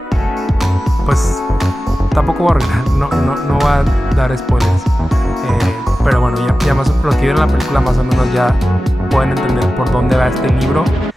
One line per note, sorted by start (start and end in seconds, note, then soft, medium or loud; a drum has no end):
0.11 0.27 F#1 loud
0.11 0.82 A3 medium
0.11 0.82 C#4 medium
0.11 0.82 F#4 medium
0.11 0.82 A4 loud
0.11 kick loud
0.11 tambourine soft
0.37 tambourine soft
0.49 0.56 F#1 loud
0.49 kick medium
0.61 0.77 F#2 loud
0.61 1.13 B5 medium
0.61 snare medium
0.61 clap loud
0.61 tambourine medium
0.86 kick medium
0.86 tambourine soft
0.99 1.07 F#1 medium
1.11 1.82 A3 medium
1.11 1.82 C#4 medium
1.11 1.82 F#4 medium
1.11 1.82 A4 medium
1.11 1.60 C#6 loud
1.11 kick loud
1.11 tambourine soft
1.24 1.32 F#1 medium
1.37 tambourine soft
1.49 1.57 F#1 medium
1.61 1.69 F#2 medium
1.61 2.08 C#6 medium
1.61 snare loud
1.61 clap loud
1.61 tambourine medium
1.86 1.94 F#1 loud
1.86 tambourine soft
1.99 2.07 F#1 medium
2.11 2.27 E1 loud
2.11 2.82 B3 medium
2.11 2.82 C#4 medium
2.11 2.82 E4 medium
2.11 2.82 G#4 medium
2.11 kick loud
2.49 2.56 E1 medium
2.49 kick loud
2.61 2.77 E1 loud
2.61 3.13 C#6 medium
2.61 snare medium
2.61 clap loud
2.61 tambourine medium
2.86 3.01 E1 medium
2.86 kick medium
2.86 tambourine soft
3.11 3.26 E2 loud
3.11 3.82 B3 medium
3.11 3.82 C#4 medium
3.11 3.82 E4 medium
3.11 3.82 F#4 medium
3.11 3.58 E6 loud
3.11 tambourine soft
3.36 tambourine soft
3.49 3.57 E1 medium
3.61 3.88 E1 medium
3.61 4.08 E6 medium
3.61 snare loud
3.61 clap loud
3.61 tambourine medium
3.86 4.17 F#1 medium
3.86 4.66 A#3 medium
3.86 4.66 C#4 medium
3.86 4.67 E4 medium
3.86 4.67 F#4 medium
3.86 kick medium
3.86 tambourine soft
4.12 kick loud
4.12 tambourine soft
4.37 tambourine soft
4.49 4.56 F#1 medium
4.49 kick medium
4.61 4.77 F#2 loud
4.61 5.13 A#5 medium
4.61 snare medium
4.61 clap loud
4.61 tambourine medium
4.86 kick medium
4.86 tambourine soft
4.99 5.07 E2 medium
5.11 5.82 A#3 medium
5.11 5.82 C#4 medium
5.11 5.82 E4 medium
5.11 5.82 F#4 medium
5.11 5.46 C#6 medium
5.11 kick loud
5.11 tambourine soft
5.24 5.32 F#1 medium
5.36 tambourine soft
5.49 5.57 F#1 loud
5.49 5.88 B5 medium
5.61 5.69 F#2 loud
5.61 snare loud
5.61 clap loud
5.61 tambourine medium
5.86 5.94 F#1 medium
5.86 6.12 C#6 loud
5.86 tambourine soft
5.99 6.07 A#1 loud
6.11 6.26 B1 loud
6.11 6.82 F#3 medium
6.11 6.82 B3 medium
6.11 6.82 D#4 medium
6.11 6.82 F#4 medium
6.11 7.58 D#6 loud
6.11 kick loud
6.11 closed hi-hat medium
6.36 closed hi-hat medium
6.36 tambourine soft
6.49 6.56 B1 medium
6.49 kick medium
6.61 6.77 B1 loud
6.61 snare medium
6.61 clap loud
6.61 closed hi-hat medium
6.61 tambourine medium
6.86 7.01 B1 medium
6.86 kick medium
6.86 closed hi-hat medium
6.86 tambourine soft
7.11 7.26 B2 loud
7.11 7.82 F#3 medium
7.11 7.82 B3 medium
7.11 7.82 D#4 medium
7.11 7.82 F#4 medium
7.11 kick loud
7.11 closed hi-hat medium
7.11 tambourine soft
7.36 7.59 C#2 medium
7.36 closed hi-hat medium
7.36 tambourine soft
7.49 closed hi-hat medium
7.61 snare medium
7.61 clap loud
7.61 closed hi-hat loud
7.61 tambourine medium
7.74 7.82 B1 medium
7.86 8.02 E1 medium
7.86 closed hi-hat medium
7.86 tambourine soft
8.11 8.26 F#1 loud
8.11 11.11 C#3 medium
8.11 8.82 F#3 medium
8.11 10.10 F#3 medium
8.11 8.82 A3 medium
8.11 10.10 A3 medium
8.11 8.82 C#4 medium
8.11 10.09 F#4 medium
8.11 8.82 F#4 medium
8.11 kick loud
8.11 snare medium
8.11 closed hi-hat medium
8.11 crash medium
8.11 riser medium
8.36 closed hi-hat medium
8.49 8.56 F#1 loud
8.49 kick loud
8.61 8.77 F#2 medium
8.61 snare medium
8.61 closed hi-hat medium
8.86 kick medium
8.86 closed hi-hat medium
8.99 9.07 F#1 medium
9.11 9.29 F#3 medium
9.11 9.29 A3 medium
9.11 9.29 C#4 medium
9.11 9.29 F#4 loud
9.11 kick loud
9.11 snare medium
9.11 closed hi-hat medium
9.24 9.32 F#1 loud
9.36 9.89 F#3 medium
9.36 9.89 A3 medium
9.36 9.89 C#4 medium
9.36 9.90 F#4 medium
9.36 closed hi-hat medium
9.49 9.57 F#1 medium
9.49 closed hi-hat medium
9.62 9.69 F#2 loud
9.62 snare medium
9.62 closed hi-hat loud
9.86 9.94 F#1 loud
9.86 closed hi-hat medium
9.99 10.07 F#1 medium
10.11 10.26 E1 loud
10.11 11.11 E3 medium
10.11 10.82 G#3 medium
10.11 11.11 G#3 medium
10.11 10.82 B3 medium
10.11 11.11 B3 medium
10.11 10.82 C#4 medium
10.11 10.82 E4 loud
10.11 kick loud
10.11 snare medium
10.11 closed hi-hat medium
10.36 closed hi-hat medium
10.49 10.56 E1 medium
10.49 kick loud
10.61 10.77 E1 loud
10.61 snare medium
10.61 closed hi-hat medium
10.86 11.01 E1 loud
10.86 kick loud
10.86 closed hi-hat medium